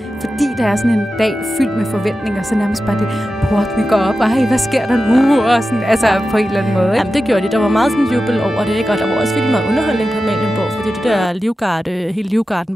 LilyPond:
<<
  \new Staff \with { instrumentName = "Oboe" } { \time 7/4 \key d \mixolydian \tempo 4 = 112 g''2 fis''4 e''8 d''8 c''4 e''4 d''4 | c''4. r8 b'8 a'8 d''2. r8 e''8 | d''4 g''8 d''8 e''8 fis''4. g''8 e''4. d''8 fis''8 | }
  \new Staff \with { instrumentName = "Viola" } { \time 7/4 \key d \mixolydian g'1.~ g'4~ | g'1.~ g'4 | a'1.~ a'4 | }
  \new Staff \with { instrumentName = "Harp" } { \time 7/4 \key d \mixolydian c'4 d'8 d'8 e'8 d'8 c'8 d'4 c'8 d'8 c'8 d'8 e'8 | c'4 d'8 d'8 e'8 d'8 c'8 d'4 c'8 d'8 c'8 d'8 e'8 | c'4 d'8 d'8 e'8 d'8 c'8 d'4 c'8 d'8 c'8 d'8 e'8 | }
  \new Staff \with { instrumentName = "Cello" } { \clef bass \time 7/4 \key d \mixolydian d,4 a,8 r8 d,4 a,4 d,4 a,4 d,4 | d,4 a,8 r8 d,4 a,4 d,4 a,4 d,4 | d,4 a,8 r8 d,4 a,4 d,4 a,4 d,4 | }
>>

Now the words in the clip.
fordi der er sådan en dag fyldt med forventninger, så nærmest bare det, portene går op, ej, hvad sker der nu? Ja. Og sådan, altså ja. på en eller anden måde. Ikke? Jamen, det gjorde de. Der var meget sådan jubel over det, ikke? og der var også virkelig meget underholdning på Amalienborg, fordi det der livgard, hele livgarden